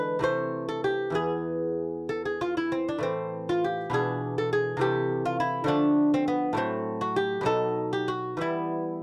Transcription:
Already playing: D3 E3 G#3 B4
0.19 C3 E3 A3
0.24 C5
0.69 A4
0.84 G4
1.10 E2 E3 B3
1.15 G#4
2.09 A4
2.25 G#4
2.41 F4
2.57 E4
2.72 C4
2.88 D4
2.99 A2 E3
3.03 C4
3.49 F4
3.64 G4
3.90 B2 E3 D4
3.94 G#4
4.38 A4
4.53 G#4
4.77 C3 E3 A3
4.81 G4
5.25 F4
5.40 E4
5.64 D3 F3 A3
5.68 D4
6.14 C4
6.28 B3
6.53 A2 F#3 A3
6.57 C4
7.01 F#4
7.16 G4
7.41 B2 F#3 D#4
7.46 A4
7.93 G4
8.08 F#4
8.37 E3 G3 B3
8.41 E4

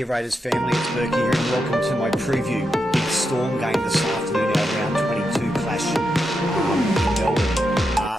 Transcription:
0.52 D3 G3 A#4, kick
0.72 snare
1.12 C5
1.33 snare
1.73 D5
2.13 D#3 C4 C5, kick
2.33 kick
2.73 A4, kick
2.94 snare
3.74 A#3 A#4, kick, riser
3.94 snare
4.35 C5
4.55 snare
4.95 D5
5.35 F3 F4, kick
5.55 kick
5.96 A#4, kick
6.16 snare
6.56 high tom
6.67 high tom
6.76 mid tom
6.87 mid tom
6.96 D3 G3 G4 A#4, kick, snare, riser
7.07 low woodblock
7.16 closed hi-hat
7.27 low woodblock
7.36 kick, snare
7.57 C5, closed hi-hat
7.77 kick, snare
7.97 closed hi-hat, low woodblock

